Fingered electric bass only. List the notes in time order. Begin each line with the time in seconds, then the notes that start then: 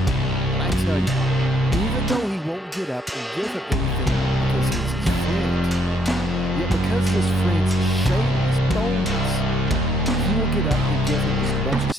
0.07 C1
0.72 F#1
1.08 C1
1.73 C#1
3.72 C1
4.07 C1
4.72 C1
5.06 F1
6.71 F#1
8.06 C1
8.71 F#1
9.06 C1
9.71 D#1
10.71 C1
11.72 C#1